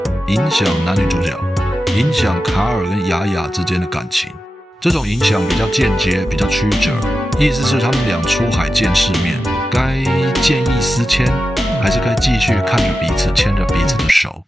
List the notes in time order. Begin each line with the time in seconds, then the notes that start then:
0.05 F#2 C#5, kick, closed hi-hat
0.36 F#3 C#4 F#4 A4, closed hi-hat
0.51 C#4 F#4 A4 B4
0.66 F#2, snare, closed hi-hat
0.96 F#2 C#4 F#4 A4 B4, kick, closed hi-hat
1.11 F#2
1.26 C#5, closed hi-hat
1.42 F#2
1.57 F#2 C#4 F#4 A4, kick, closed hi-hat
1.72 B4
1.87 F#2, snare, closed hi-hat
2.02 mid tom
2.17 E2 C#4 F#4 A4 B4, closed hi-hat
2.48 kick, snare
3.08 G4
3.39 F#4
4.90 G1 A3 B3 G4, kick, closed hi-hat, crash
5.20 G2 D4 G4 A4 B4, closed hi-hat
5.35 D4 G4 B4
5.50 G1 A4, snare, closed hi-hat
5.81 G1 D4 G4 B4, kick, closed hi-hat
5.96 G1
6.11 B4, closed hi-hat
6.26 G1
6.41 G1 D4 G4 B4, kick, closed hi-hat
6.72 G1 D5, snare, closed hi-hat
6.87 mid tom
7.02 F#1 D4 G4 B4 C#5, closed hi-hat
7.32 G1 B4, kick, closed hi-hat
7.63 G2 D4 G4 A4 D5, closed hi-hat
7.70 C#5
7.77 D4 G4 B4 D5
7.93 G1, snare, closed hi-hat
8.23 G1 D4 G4 B4, closed hi-hat
8.39 G1
8.54 kick, closed hi-hat
8.69 G1
8.84 G1 D4 G4 B4, kick, closed hi-hat
9.14 G1, snare, closed hi-hat
9.30 mid tom
9.44 E1 D4 G4 B4, closed hi-hat
9.75 F#1 C#3 F#3 A#4, kick, closed hi-hat
10.05 F#2 C#4 F#4 A#4, closed hi-hat
10.20 C#4 F#4 C#5
10.35 F#1 A#4, snare, closed hi-hat
10.66 F#1 C#4 F#4 A#4, kick, closed hi-hat
10.81 F#1
10.96 C#5, closed hi-hat
11.11 F#1
11.26 F#1 C#4 F#4 A#4, kick, closed hi-hat
11.57 F#1 E5, snare, closed hi-hat
11.72 mid tom
11.87 E1 C#4 F#4 A#4, closed hi-hat
12.17 F#1 F#5, kick, closed hi-hat
12.48 F#2 C#4 F#4 A#4 E5, closed hi-hat
12.63 C#4 F#4 A#4
12.78 F#1, snare, closed hi-hat
13.08 F#1 C#4 F#4 A#4 D5, kick, closed hi-hat
13.23 F#1
13.38 C#5, kick, closed hi-hat
13.54 F#1
13.69 F#1 C#4 F#4 A#4, kick, closed hi-hat
13.84 mid tom
13.99 kick, snare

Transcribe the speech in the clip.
影响男女主角，影响卡尔跟雅雅之间的感情。这种影响比较间接，比较曲折。意思是他们俩出海见世面，该见异思迁，还是该继续看着彼此，牵着彼此的手？